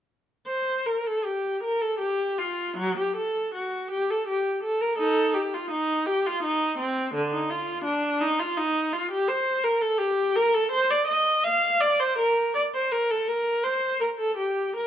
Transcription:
0.47 0.83 C5 medium
0.86 1.05 A#4 medium
1.06 1.25 A4 medium
1.25 1.63 G4 medium
1.64 1.81 A#4 medium
1.81 2.00 A4 medium
1.99 2.37 G4 medium
2.38 2.78 F4 medium
2.78 2.97 F#3 medium
2.98 3.17 G4 medium
3.17 3.53 A4 medium
3.55 3.90 F#4 medium
3.91 4.09 G4 medium
4.10 4.28 A4 medium
4.28 4.63 G4 medium
4.64 4.81 A4 medium
4.81 4.99 A#4 medium
4.98 5.31 D#4 medium
4.98 5.33 A4 medium
5.34 5.52 G4 medium
5.54 5.71 F4 medium
5.71 6.06 D#4 medium
6.06 6.24 G4 medium
6.26 6.43 F4 medium
6.43 6.78 D#4 medium
6.78 7.14 C4 medium
7.14 7.32 D3 medium
7.32 7.50 D#4 medium
7.50 7.85 F4 medium
7.85 8.20 D4 medium
8.20 8.39 D#4 medium
8.39 8.57 F4 medium
8.56 8.93 D#4 medium
8.92 9.11 F4 medium
9.11 9.29 G4 medium
9.28 9.64 C5 medium
9.63 9.82 A#4 medium
9.81 10.00 A4 medium
9.98 10.35 G4 medium
10.35 10.54 A#4 loud
10.54 10.72 A4 medium
10.71 10.89 C5 loud
10.90 11.08 D5 loud
11.07 11.43 D#5 medium
11.44 11.81 F5 loud
11.80 11.99 D5 medium
12.00 12.18 C5 medium
12.18 12.54 A#4 medium
12.55 12.62 D5 medium
12.74 12.91 C5 medium
12.92 13.09 A#4 medium
13.10 13.28 A4 medium
13.28 13.63 A#4 medium
13.64 14.00 C5 medium
14.00 14.08 A#4 medium
14.19 14.37 A4 medium
14.37 14.74 G4 medium
14.76 14.86 A#4 medium

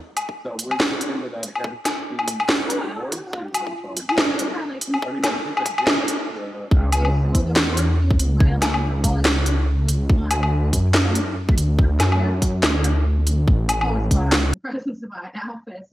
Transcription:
0.17 closed hi-hat medium
0.17 low woodblock medium
0.29 kick medium
0.59 closed hi-hat medium
0.71 low woodblock medium
0.80 snare loud
1.01 closed hi-hat medium
1.43 closed hi-hat medium
1.55 low woodblock medium
1.64 kick loud
1.85 snare medium
1.85 closed hi-hat medium
1.85 low woodblock medium
2.19 low woodblock medium
2.28 kick loud
2.28 closed hi-hat medium
2.40 low woodblock medium
2.49 snare loud
2.70 closed hi-hat medium
3.12 kick medium
3.12 closed hi-hat medium
3.33 kick loud
3.54 closed hi-hat medium
3.54 low woodblock medium
3.67 kick medium
3.97 closed hi-hat medium
4.09 low woodblock medium
4.18 snare loud
4.39 closed hi-hat medium
4.81 closed hi-hat medium
4.94 low woodblock medium
5.02 kick loud
5.24 snare medium
5.24 closed hi-hat medium
5.24 low woodblock medium
5.57 low woodblock medium
5.66 kick loud
5.66 closed hi-hat medium
5.78 low woodblock medium
5.87 snare loud
6.08 closed hi-hat medium
6.71 7.33 C#2 loud
6.71 kick loud
6.92 closed hi-hat medium
6.92 low woodblock medium
7.05 low woodblock medium
7.35 8.18 E2 loud
7.35 kick medium
7.35 closed hi-hat medium
7.56 snare loud
7.56 clap medium
7.77 closed hi-hat medium
8.10 kick loud
8.19 8.60 C#2 loud
8.19 closed hi-hat medium
8.40 kick loud
8.62 9.45 C#2 medium
8.62 snare medium
8.62 closed hi-hat medium
8.62 low woodblock medium
8.74 low woodblock medium
9.04 kick medium
9.04 closed hi-hat medium
9.25 snare loud
9.25 clap medium
9.46 9.87 C#2 loud
9.46 closed hi-hat medium
9.88 10.08 C#2 loud
9.88 closed hi-hat medium
10.09 10.71 D2 loud
10.09 kick loud
10.31 closed hi-hat medium
10.31 low woodblock medium
10.43 low woodblock medium
10.73 11.56 F#2 medium
10.73 kick medium
10.73 closed hi-hat medium
10.94 snare loud
10.94 clap medium
11.15 closed hi-hat medium
11.49 kick loud
11.57 11.98 D2 loud
11.57 closed hi-hat medium
11.79 kick loud
12.00 12.62 F#2 medium
12.00 snare medium
12.00 closed hi-hat medium
12.00 low woodblock medium
12.12 low woodblock medium
12.42 kick medium
12.42 closed hi-hat medium
12.63 13.04 D2 loud
12.63 snare loud
12.63 clap medium
12.84 closed hi-hat medium
13.05 13.46 D2 medium
13.27 closed hi-hat medium
13.48 14.10 A1 loud
13.48 kick loud
13.69 closed hi-hat medium
13.69 low woodblock medium
13.81 low woodblock medium
14.11 14.54 C#2 loud
14.11 kick medium
14.11 closed hi-hat medium
14.32 snare loud
14.32 clap medium

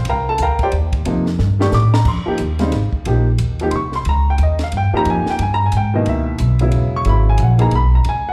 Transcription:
0.05 0.38 C2 medium
0.05 ride medium
0.09 0.28 A#4 medium
0.09 0.28 F5 medium
0.09 0.28 G5 medium
0.09 0.28 A#5 medium
0.29 0.40 A4 medium
0.29 0.40 A5 loud
0.38 0.71 D2 medium
0.38 hi-hat pedal medium
0.38 ride medium
0.42 0.61 A#4 medium
0.42 0.61 F5 medium
0.42 0.61 G5 medium
0.42 0.61 A#5 loud
0.59 kick medium
0.59 ride medium
0.63 0.70 G4 medium
0.63 0.70 C5 medium
0.63 0.70 D5 medium
0.63 0.70 G5 medium
0.72 1.05 D#2 loud
0.72 ride medium
0.93 kick medium
0.93 ride medium
1.05 1.38 F2 medium
1.05 1.24 C3 medium
1.05 1.25 F3 medium
1.05 1.25 A#3 medium
1.05 1.25 D#4 medium
1.05 ride medium
1.26 snare medium
1.39 1.71 G2 loud
1.39 snare soft
1.59 1.71 D#3 medium
1.59 1.71 A3 medium
1.59 1.71 D4 medium
1.59 1.72 G4 medium
1.59 1.73 C#6 medium
1.59 snare medium
1.72 2.04 A2 medium
1.72 1.94 D6 loud
1.72 snare medium
1.72 hi-hat pedal medium
1.94 2.06 A#5 medium
1.94 snare loud
2.05 2.25 F2 medium
2.05 2.70 C6 medium
2.05 kick medium
2.05 crash medium
2.26 2.38 F3 medium
2.26 2.38 A#3 medium
2.26 2.38 D#4 medium
2.26 2.39 G4 medium
2.26 muted upright bass stroke soft
2.38 2.72 D#2 loud
2.38 hi-hat pedal medium
2.38 ride medium
2.59 2.71 C#3 medium
2.59 2.71 G3 medium
2.59 2.72 C4 medium
2.59 2.72 D#4 medium
2.59 snare soft
2.59 ride soft
2.72 2.92 G#1 medium
2.72 snare soft
2.72 ride medium
2.93 muted upright bass stroke soft
2.93 kick medium
3.05 3.38 A#1 medium
3.05 3.25 F3 medium
3.05 3.25 A#3 medium
3.05 3.25 D#4 medium
3.05 3.26 G4 medium
3.05 ride medium
3.38 3.71 D#2 medium
3.38 hi-hat pedal medium
3.38 ride medium
3.59 3.72 F3 medium
3.59 3.72 A#3 medium
3.59 3.72 D#4 medium
3.59 3.73 G4 medium
3.59 ride soft
3.71 4.05 C2 medium
3.71 3.73 C6 medium
3.71 ride medium
3.76 3.94 C#6 medium
3.92 4.07 C6 medium
3.92 snare soft
4.05 4.38 C#2 medium
4.05 ride medium
4.09 4.28 A#5 loud
4.30 4.41 G5 medium
4.38 4.71 D#2 medium
4.38 hi-hat pedal soft
4.38 ride medium
4.43 4.61 D#5 medium
4.59 snare medium
4.59 ride soft
4.64 4.74 F5 medium
4.72 4.91 G2 medium
4.72 ride medium
4.77 4.95 G5 medium
4.93 5.37 F3 medium
4.93 5.37 A#3 medium
4.93 5.37 D#4 medium
4.93 5.38 G4 medium
4.93 5.07 A#5 loud
4.93 muted upright bass stroke soft
5.05 5.25 F2 loud
5.05 ride medium
5.10 5.28 G#5 medium
5.26 muted upright bass stroke soft
5.26 snare medium
5.30 5.41 G5 medium
5.39 5.72 G2 medium
5.39 5.52 G#5 medium
5.39 ride medium
5.54 5.63 A#5 loud
5.66 5.75 G#5 medium
5.72 6.05 G#2 medium
5.72 hi-hat pedal medium
5.72 ride medium
5.77 5.95 G5 medium
5.94 6.37 B2 medium
5.94 6.38 D#3 medium
5.94 6.38 E3 medium
5.94 6.38 A#3 medium
5.94 6.07 D#5 medium
6.06 6.39 C#2 medium
6.06 6.58 E5 medium
6.06 ride medium
6.38 6.72 B1 loud
6.38 hi-hat pedal medium
6.38 ride medium
6.59 7.04 C#3 medium
6.59 7.04 F#3 medium
6.59 7.04 B3 medium
6.59 7.05 E4 medium
6.59 ride medium
6.72 7.05 E1 medium
6.72 ride medium
6.96 7.07 C#6 loud
7.05 7.38 G#1 medium
7.05 7.56 C#3 medium
7.05 7.56 F#3 medium
7.05 7.57 B3 medium
7.05 7.57 E4 medium
7.05 ride medium
7.09 7.28 B5 loud
7.30 7.41 G#5 medium
7.38 7.72 A#1 loud
7.38 hi-hat pedal medium
7.38 ride medium
7.43 7.61 F#5 medium
7.58 7.71 E3 medium
7.58 7.71 A#3 medium
7.58 7.71 D#4 medium
7.58 7.72 G#4 medium
7.58 7.73 A#5 medium
7.58 ride medium
7.71 8.05 B1 medium
7.71 ride medium
7.75 7.94 B5 loud
7.95 8.07 A#5 medium
8.04 8.33 C#2 medium
8.04 ride medium
8.09 8.28 G#5 medium
8.29 8.33 F#5 medium

